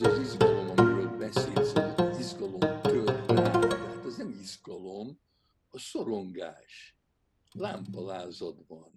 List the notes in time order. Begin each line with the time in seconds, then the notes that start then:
0.05 C#3 A#4
0.41 C3 A4
0.78 A#2 F4 A#4
1.37 C3
1.57 C#3
1.76 D#3
1.99 F3
2.62 D#3
2.85 C#3
3.08 C3
3.30 A#2
3.37 F3
3.46 C#4
3.54 F4
3.63 A#4
3.71 C#5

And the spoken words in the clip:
az izgalom, amiről beszélsz, az izgalom tör rád, hát az nem izgalom, a szorongás. Lámpalázad van,